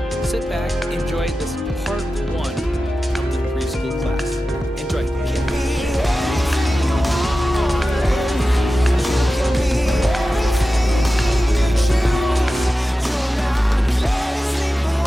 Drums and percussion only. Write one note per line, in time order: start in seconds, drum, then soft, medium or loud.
0.11 mid tom medium
0.11 open hi-hat medium
0.11 cabasa medium
0.24 kick loud
0.24 open hi-hat soft
0.24 cabasa medium
0.41 cabasa soft
0.53 mid tom medium
0.69 open hi-hat medium
0.69 cabasa medium
0.82 finger snap medium
0.82 open hi-hat soft
0.82 cabasa medium
0.99 mid tom medium
0.99 cabasa soft
1.28 kick loud
1.28 open hi-hat medium
1.28 cabasa medium
1.40 mid tom medium
1.40 open hi-hat soft
1.40 cabasa medium
1.57 cabasa soft
1.70 kick loud
1.86 finger snap medium
1.86 mid tom medium
1.86 open hi-hat medium
1.86 cabasa medium
1.99 open hi-hat soft
1.99 cabasa medium
2.16 cabasa soft
2.28 mid tom medium
2.44 open hi-hat medium
2.44 cabasa medium
2.57 kick loud
2.57 open hi-hat soft
2.57 cabasa medium
2.73 mid tom medium
2.73 cabasa soft
3.03 open hi-hat medium
3.03 cabasa medium
3.15 finger snap medium
3.15 mid tom medium
3.15 open hi-hat soft
3.15 cabasa soft
3.33 cabasa soft
3.45 kick soft
3.61 mid tom medium
3.61 open hi-hat medium
3.61 cabasa medium
3.73 kick medium
3.73 open hi-hat soft
3.73 cabasa medium
3.91 cabasa soft
4.02 mid tom medium
4.19 finger snap medium
4.19 open hi-hat medium
4.19 cabasa medium
4.32 open hi-hat soft
4.32 cabasa medium
4.49 mid tom medium
4.49 cabasa soft
4.61 kick loud
4.78 open hi-hat medium
4.78 cabasa medium
4.90 kick loud
4.90 mid tom medium
4.90 open hi-hat soft
4.90 cabasa medium
5.07 cabasa soft
5.35 mid tom medium
5.35 open hi-hat medium
5.35 cabasa medium
5.48 finger snap medium
5.48 open hi-hat soft
5.48 cabasa soft
5.65 cabasa soft
5.77 kick medium
5.77 mid tom medium
5.94 kick loud
5.94 open hi-hat medium
5.94 cabasa medium
6.07 open hi-hat soft
6.07 cabasa medium
6.24 mid tom medium
6.24 cabasa soft
6.36 kick loud
6.53 finger snap medium
6.53 open hi-hat medium
6.53 cabasa medium
6.65 mid tom medium
6.65 open hi-hat soft
6.65 cabasa soft
6.82 cabasa soft
7.11 mid tom medium
7.11 open hi-hat medium
7.11 cabasa medium
7.24 kick loud
7.24 mid tom medium
7.24 open hi-hat soft
7.24 cabasa medium
7.41 darbuka dum medium
7.41 cabasa soft
7.53 darbuka tek medium
7.69 mid tom medium
7.69 open hi-hat medium
7.69 darbuka ka medium
7.69 darbuka tek medium
7.69 cabasa medium
7.82 finger snap medium
7.82 open hi-hat soft
7.82 cabasa medium
7.99 cabasa soft
8.11 kick medium
8.11 mid tom medium
8.11 darbuka ka medium
8.28 open hi-hat medium
8.28 darbuka ka soft
8.28 cabasa medium
8.40 kick loud
8.40 open hi-hat soft
8.40 cabasa medium
8.57 mid tom medium
8.57 cabasa soft
8.70 darbuka ka medium
8.86 finger snap medium
8.86 open hi-hat medium
8.86 darbuka tek medium
8.86 cabasa medium
8.99 mid tom medium
8.99 open hi-hat soft
8.99 cabasa medium
9.15 darbuka dum loud
9.15 cabasa soft
9.28 kick loud
9.44 mid tom medium
9.44 open hi-hat medium
9.44 cabasa medium
9.57 kick loud
9.57 open hi-hat soft
9.57 cabasa medium
9.73 darbuka dum medium
9.73 cabasa soft
9.86 mid tom medium
9.86 darbuka tek medium
10.02 open hi-hat medium
10.02 darbuka ka medium
10.02 darbuka tek medium
10.02 cabasa medium
10.15 finger snap medium
10.15 open hi-hat soft
10.15 cabasa medium
10.31 mid tom medium
10.31 darbuka tek medium
10.31 cabasa soft
10.45 darbuka ka medium
10.60 kick loud
10.60 open hi-hat medium
10.60 darbuka tek soft
10.60 cabasa medium
10.73 mid tom medium
10.73 open hi-hat soft
10.73 cabasa medium
10.90 cabasa soft
11.02 kick loud
11.19 finger snap medium
11.19 mid tom medium
11.19 open hi-hat medium
11.19 darbuka dum medium
11.19 cabasa medium
11.31 open hi-hat soft
11.31 darbuka dum medium
11.31 cabasa medium
11.49 cabasa soft
11.61 mid tom medium
11.77 open hi-hat medium
11.77 cabasa medium
11.90 kick loud
11.90 open hi-hat soft
11.90 cabasa medium
12.06 mid tom medium
12.06 darbuka dum medium
12.06 cabasa soft
12.19 darbuka tek medium
12.36 open hi-hat medium
12.36 darbuka ka medium
12.36 darbuka tek medium
12.36 cabasa medium
12.48 finger snap medium
12.48 mid tom medium
12.48 open hi-hat soft
12.48 cabasa medium
12.65 cabasa soft